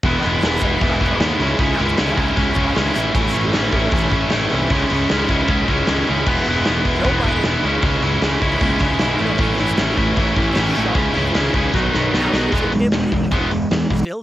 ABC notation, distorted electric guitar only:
X:1
M:4/4
L:1/8
Q:1/4=154
K:E
V:1 name="Distorted electric guitar" clef=bass
[E,G,B,E] [E,G,B,E] [E,G,B,E] [E,G,B,E] [E,G,B,E] [E,G,B,E] [E,G,B,E] [C,G,CE] | [C,G,CE] [C,G,CE] [C,G,CE] [C,G,CE] [C,G,CE] [C,G,CE] [C,G,CE] [A,,E,A,CE] | [A,,E,A,CE] [A,,E,A,CE] [A,,E,A,CE] [A,,E,A,CE] [A,,E,A,CE] [A,,E,A,CE] [A,,E,A,CE] [A,,E,A,CE] | [C,G,CE] [C,G,CE] [C,G,CE] [C,G,CE] [C,G,CE] [C,G,CE] [C,G,CE] [C,G,CE] |
[E,G,B,E] [E,G,B,E] [E,G,B,E] [E,G,B,E] [E,G,B,E] [E,G,B,E] [E,G,B,E] [C,G,CE] | [C,G,CE] [C,G,CE] [C,G,CE] [C,G,CE] [C,G,CE] [C,G,CE] [C,G,CE] [A,,E,A,CE] | [A,,E,A,CE] [A,,E,A,CE] [A,,E,A,CE] [A,,E,A,CE] [A,,E,A,CE] [A,,E,A,CE] [A,,E,A,CE] [A,,E,A,CE] | [C,G,CE] [C,G,CE] [C,G,CE] [C,G,CE] [B,,D,F,B,D] [B,,D,F,B,D] [B,,D,F,B,D] [B,,D,F,B,D] |
[E,G,B,] [E,G,] [E,G,] [E,G,] [E,G,B,] [E,G,] [E,G,] [E,G,] |]